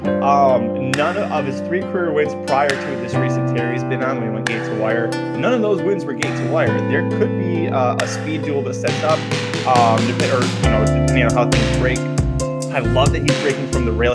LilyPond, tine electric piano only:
\new Staff \with { instrumentName = "Tine electric piano" } { \time 4/4 \key d \dorian \tempo 4 = 68 <g d' f' c''>2.~ <g d' f' c''>8 <c b e' d''>8~ | <c b e' d''>2. <c b e' d''>8 <a, g b c' b'>8~ | <a, g b c' b'>2. <a, g c' b'>4 | <d c' f' e''>1 | }